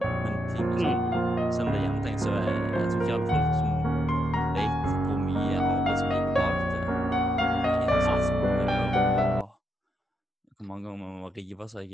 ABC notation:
X:1
M:3/4
L:1/8
Q:1/4=114
K:Bbm
V:1 name="Grand piano"
d3 g f e- | e3 d c B | g3 c' b a- | a3 g f e |
[K:F#] c3 f e d | =d3 =g f =e |]
V:2 name="Grand piano"
[B,,,,B,,,]2 [F,B,F]2 [F,B,F]2 | [D,,,D,,]2 [F,B,F]2 [F,B,F]2 | [E,,,E,,]2 [B,DG]2 [B,DG]2 | [G,,,G,,]2 [B,EG]2 [B,EG]2 |
[K:F#] [A,,,,A,,,]2 [A,CF]2 [A,CF]2 | [B,,,,B,,,]2 [=G,B,=D]2 [G,B,D]2 |]